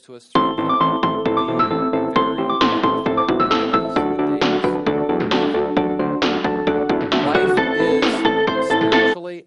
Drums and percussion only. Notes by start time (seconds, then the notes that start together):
0.35 kick
1.03 kick
1.26 kick
1.59 mid tom
2.16 kick
2.61 snare
2.83 kick
3.06 kick
3.29 kick
3.40 mid tom
3.51 snare
3.74 kick
3.96 kick
4.41 snare
4.64 kick
4.87 kick
5.20 mid tom
5.31 snare
5.77 kick
6.22 snare
6.44 kick
6.67 kick
6.89 kick
7.01 mid tom
7.12 snare
7.23 mid tom
7.35 kick
7.46 mid tom
7.57 kick
8.02 snare
8.25 kick
8.47 kick
8.81 mid tom
8.92 snare